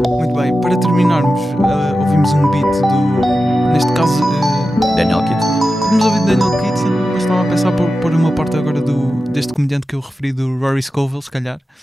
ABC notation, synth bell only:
X:1
M:4/4
L:1/8
Q:1/4=151
K:Bm
V:1 name="Synth bell"
f3 a b b a z | g3 a b b g z | f3 a b b a z | g3 a b b a z |
b6 z2 | z8 |]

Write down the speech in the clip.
Muito bem, para terminarmos, eh, ouvimos um beat do. Neste caso, eh, Daniel Kitson. podemos ouvir Daniel Kitson, mas estava a pensar por pôr uma parte agora do, deste comediante que eu referi, do Rory Scovel, se calhar,